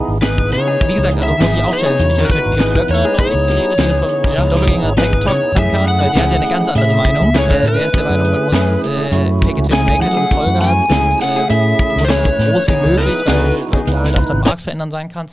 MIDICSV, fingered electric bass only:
0, 0, Header, 1, 3, 480
1, 0, Start_track
1, 0, Key_signature, 4, "minor"
1, 0, Tempo, 592885
1, 668, Time_signature, 4, 2, 24, 8
1, 11755, End_track
2, 0, Start_track
2, 0, Title_t, "Fingered electric bass"
2, 0, Program_c, 0, 33
2, 67, Note_on_c, 0, 32, 73
2, 425, Note_on_c, 0, 49, 90
2, 437, Note_off_c, 0, 32, 0
2, 608, Note_off_c, 0, 49, 0
2, 794, Note_on_c, 0, 37, 89
2, 1061, Note_off_c, 0, 37, 0
2, 1136, Note_on_c, 0, 32, 106
2, 1323, Note_off_c, 0, 32, 0
2, 1613, Note_on_c, 0, 40, 91
2, 1801, Note_off_c, 0, 40, 0
2, 1990, Note_on_c, 0, 32, 86
2, 2258, Note_off_c, 0, 32, 0
2, 2340, Note_on_c, 0, 40, 99
2, 2442, Note_off_c, 0, 40, 0
2, 2702, Note_on_c, 0, 37, 91
2, 2891, Note_off_c, 0, 37, 0
2, 3061, Note_on_c, 0, 37, 94
2, 3246, Note_off_c, 0, 37, 0
2, 3546, Note_on_c, 0, 37, 85
2, 3829, Note_off_c, 0, 37, 0
2, 3912, Note_on_c, 0, 32, 74
2, 4260, Note_on_c, 0, 49, 83
2, 4272, Note_off_c, 0, 32, 0
2, 4362, Note_off_c, 0, 49, 0
2, 4503, Note_on_c, 0, 42, 103
2, 4604, Note_off_c, 0, 42, 0
2, 4635, Note_on_c, 0, 42, 85
2, 4902, Note_off_c, 0, 42, 0
2, 4981, Note_on_c, 0, 37, 105
2, 5166, Note_off_c, 0, 37, 0
2, 5467, Note_on_c, 0, 45, 87
2, 5650, Note_off_c, 0, 45, 0
2, 5835, Note_on_c, 0, 37, 80
2, 6102, Note_off_c, 0, 37, 0
2, 6177, Note_on_c, 0, 45, 102
2, 6281, Note_off_c, 0, 45, 0
2, 6555, Note_on_c, 0, 42, 88
2, 6739, Note_off_c, 0, 42, 0
2, 6900, Note_on_c, 0, 42, 94
2, 7085, Note_off_c, 0, 42, 0
2, 7381, Note_on_c, 0, 42, 96
2, 7665, Note_off_c, 0, 42, 0
2, 7751, Note_on_c, 0, 37, 85
2, 8099, Note_on_c, 0, 54, 96
2, 8111, Note_off_c, 0, 37, 0
2, 8285, Note_off_c, 0, 54, 0
2, 8470, Note_on_c, 0, 42, 89
2, 8738, Note_off_c, 0, 42, 0
2, 8823, Note_on_c, 0, 37, 91
2, 9007, Note_off_c, 0, 37, 0
2, 9310, Note_on_c, 0, 45, 95
2, 9491, Note_off_c, 0, 45, 0
2, 9682, Note_on_c, 0, 37, 81
2, 9946, Note_off_c, 0, 37, 0
2, 10029, Note_on_c, 0, 45, 103
2, 10127, Note_off_c, 0, 45, 0
2, 10400, Note_on_c, 0, 37, 84
2, 10581, Note_off_c, 0, 37, 0
2, 10750, Note_on_c, 0, 37, 84
2, 10930, Note_off_c, 0, 37, 0
2, 11231, Note_on_c, 0, 37, 96
2, 11510, Note_off_c, 0, 37, 0
2, 11596, Note_on_c, 0, 32, 73
2, 11755, Note_off_c, 0, 32, 0
2, 11755, End_track
3, 0, Start_track
3, 0, Title_t, "Muted fingered electric bass strokes"
3, 2578, Note_on_c, 9, 29, 38
3, 2659, Note_off_c, 9, 29, 0
3, 6429, Note_on_c, 9, 29, 35
3, 6510, Note_off_c, 9, 29, 0
3, 11755, End_track
0, 0, End_of_file